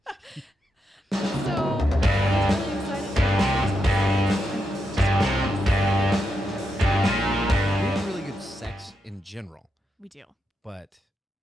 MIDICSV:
0, 0, Header, 1, 4, 480
1, 0, Start_track
1, 0, Key_signature, -2, "minor"
1, 0, Tempo, 455927
1, 224, Time_signature, 4, 2, 24, 8
1, 11750, End_track
2, 0, Start_track
2, 0, Title_t, "Distorted electric guitar"
2, 0, Program_c, 0, 30
2, 2142, Note_on_c, 0, 43, 111
2, 2610, Note_off_c, 0, 43, 0
2, 3334, Note_on_c, 0, 43, 91
2, 3565, Note_off_c, 0, 43, 0
2, 3582, Note_on_c, 0, 48, 118
2, 3809, Note_off_c, 0, 48, 0
2, 3818, Note_on_c, 0, 43, 73
2, 4006, Note_off_c, 0, 43, 0
2, 4045, Note_on_c, 0, 43, 112
2, 4520, Note_off_c, 0, 43, 0
2, 5243, Note_on_c, 0, 43, 90
2, 5479, Note_off_c, 0, 43, 0
2, 5483, Note_on_c, 0, 48, 116
2, 5719, Note_off_c, 0, 48, 0
2, 5731, Note_on_c, 0, 43, 71
2, 5923, Note_off_c, 0, 43, 0
2, 5964, Note_on_c, 0, 43, 119
2, 6441, Note_off_c, 0, 43, 0
2, 7176, Note_on_c, 0, 43, 94
2, 7407, Note_on_c, 0, 46, 114
2, 7408, Note_off_c, 0, 43, 0
2, 7885, Note_off_c, 0, 46, 0
2, 7897, Note_on_c, 0, 43, 111
2, 8370, Note_off_c, 0, 43, 0
2, 9108, Note_on_c, 0, 43, 86
2, 9336, Note_on_c, 0, 46, 97
2, 9337, Note_off_c, 0, 43, 0
2, 9813, Note_off_c, 0, 46, 0
2, 11750, End_track
3, 0, Start_track
3, 0, Title_t, "Picked electric bass"
3, 0, Program_c, 1, 34
3, 2137, Note_on_c, 1, 31, 98
3, 2581, Note_off_c, 1, 31, 0
3, 3330, Note_on_c, 1, 31, 96
3, 3553, Note_off_c, 1, 31, 0
3, 3571, Note_on_c, 1, 36, 95
3, 3794, Note_off_c, 1, 36, 0
3, 3810, Note_on_c, 1, 31, 75
3, 4033, Note_off_c, 1, 31, 0
3, 4048, Note_on_c, 1, 31, 84
3, 4495, Note_off_c, 1, 31, 0
3, 5242, Note_on_c, 1, 31, 89
3, 5466, Note_off_c, 1, 31, 0
3, 5472, Note_on_c, 1, 36, 96
3, 5703, Note_off_c, 1, 36, 0
3, 5722, Note_on_c, 1, 31, 85
3, 5949, Note_off_c, 1, 31, 0
3, 5960, Note_on_c, 1, 31, 94
3, 6412, Note_off_c, 1, 31, 0
3, 7165, Note_on_c, 1, 31, 96
3, 7393, Note_off_c, 1, 31, 0
3, 7414, Note_on_c, 1, 34, 92
3, 7862, Note_off_c, 1, 34, 0
3, 7891, Note_on_c, 1, 31, 93
3, 8341, Note_off_c, 1, 31, 0
3, 9100, Note_on_c, 1, 31, 86
3, 9323, Note_off_c, 1, 31, 0
3, 9341, Note_on_c, 1, 34, 100
3, 9788, Note_off_c, 1, 34, 0
3, 11750, End_track
4, 0, Start_track
4, 0, Title_t, "Drums"
4, 1175, Note_on_c, 9, 38, 70
4, 1280, Note_off_c, 9, 38, 0
4, 1298, Note_on_c, 9, 38, 64
4, 1403, Note_off_c, 9, 38, 0
4, 1412, Note_on_c, 9, 48, 77
4, 1517, Note_off_c, 9, 48, 0
4, 1537, Note_on_c, 9, 48, 84
4, 1642, Note_off_c, 9, 48, 0
4, 1654, Note_on_c, 9, 47, 85
4, 1759, Note_off_c, 9, 47, 0
4, 1891, Note_on_c, 9, 43, 92
4, 1996, Note_off_c, 9, 43, 0
4, 2016, Note_on_c, 9, 43, 99
4, 2121, Note_off_c, 9, 43, 0
4, 2138, Note_on_c, 9, 36, 125
4, 2145, Note_on_c, 9, 46, 62
4, 2244, Note_off_c, 9, 36, 0
4, 2250, Note_off_c, 9, 46, 0
4, 2623, Note_on_c, 9, 46, 60
4, 2625, Note_on_c, 9, 38, 114
4, 2728, Note_off_c, 9, 46, 0
4, 2730, Note_off_c, 9, 38, 0
4, 2988, Note_on_c, 9, 38, 33
4, 3094, Note_off_c, 9, 38, 0
4, 3099, Note_on_c, 9, 46, 61
4, 3204, Note_off_c, 9, 46, 0
4, 3332, Note_on_c, 9, 36, 106
4, 3437, Note_off_c, 9, 36, 0
4, 3570, Note_on_c, 9, 46, 62
4, 3572, Note_on_c, 9, 38, 108
4, 3676, Note_off_c, 9, 46, 0
4, 3678, Note_off_c, 9, 38, 0
4, 4047, Note_on_c, 9, 36, 109
4, 4048, Note_on_c, 9, 46, 59
4, 4153, Note_off_c, 9, 36, 0
4, 4154, Note_off_c, 9, 46, 0
4, 4524, Note_on_c, 9, 46, 63
4, 4526, Note_on_c, 9, 38, 94
4, 4629, Note_off_c, 9, 46, 0
4, 4632, Note_off_c, 9, 38, 0
4, 4651, Note_on_c, 9, 38, 31
4, 4756, Note_off_c, 9, 38, 0
4, 4998, Note_on_c, 9, 46, 61
4, 5103, Note_off_c, 9, 46, 0
4, 5242, Note_on_c, 9, 36, 103
4, 5347, Note_off_c, 9, 36, 0
4, 5478, Note_on_c, 9, 46, 55
4, 5480, Note_on_c, 9, 38, 114
4, 5583, Note_off_c, 9, 46, 0
4, 5586, Note_off_c, 9, 38, 0
4, 5962, Note_on_c, 9, 46, 62
4, 5963, Note_on_c, 9, 36, 115
4, 6068, Note_off_c, 9, 36, 0
4, 6068, Note_off_c, 9, 46, 0
4, 6443, Note_on_c, 9, 46, 61
4, 6445, Note_on_c, 9, 38, 100
4, 6549, Note_off_c, 9, 46, 0
4, 6551, Note_off_c, 9, 38, 0
4, 6813, Note_on_c, 9, 38, 35
4, 6918, Note_off_c, 9, 38, 0
4, 6928, Note_on_c, 9, 46, 62
4, 7033, Note_off_c, 9, 46, 0
4, 7171, Note_on_c, 9, 36, 109
4, 7276, Note_off_c, 9, 36, 0
4, 7408, Note_on_c, 9, 46, 63
4, 7410, Note_on_c, 9, 38, 117
4, 7514, Note_off_c, 9, 46, 0
4, 7516, Note_off_c, 9, 38, 0
4, 7894, Note_on_c, 9, 36, 118
4, 7897, Note_on_c, 9, 46, 70
4, 7999, Note_off_c, 9, 36, 0
4, 8002, Note_off_c, 9, 46, 0
4, 8376, Note_on_c, 9, 46, 65
4, 8378, Note_on_c, 9, 38, 110
4, 8482, Note_off_c, 9, 46, 0
4, 8484, Note_off_c, 9, 38, 0
4, 8505, Note_on_c, 9, 38, 30
4, 8610, Note_off_c, 9, 38, 0
4, 8749, Note_on_c, 9, 38, 32
4, 8854, Note_off_c, 9, 38, 0
4, 8861, Note_on_c, 9, 46, 57
4, 8966, Note_off_c, 9, 46, 0
4, 9102, Note_on_c, 9, 36, 91
4, 9207, Note_off_c, 9, 36, 0
4, 9347, Note_on_c, 9, 46, 52
4, 9349, Note_on_c, 9, 38, 113
4, 9452, Note_off_c, 9, 46, 0
4, 9455, Note_off_c, 9, 38, 0
4, 9591, Note_on_c, 9, 38, 66
4, 9696, Note_off_c, 9, 38, 0
4, 9710, Note_on_c, 9, 43, 97
4, 9815, Note_off_c, 9, 43, 0
4, 11750, End_track
0, 0, End_of_file